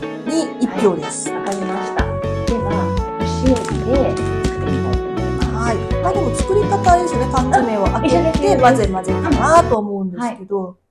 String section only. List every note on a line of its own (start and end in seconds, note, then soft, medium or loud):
0.00 1.95 D#3 medium
0.00 1.95 A3 medium
0.00 1.95 B3 medium
0.00 1.95 C#4 medium
0.00 1.98 G#4 medium
1.98 5.86 E3 medium
1.98 9.74 F#3 medium
1.98 5.86 A3 medium
1.98 3.93 C#4 medium
1.98 9.74 F#4 medium
3.96 9.74 B3 medium
5.91 7.84 D#3 medium
5.91 7.84 G#3 medium
7.88 9.74 D#3 medium
7.88 9.74 A3 medium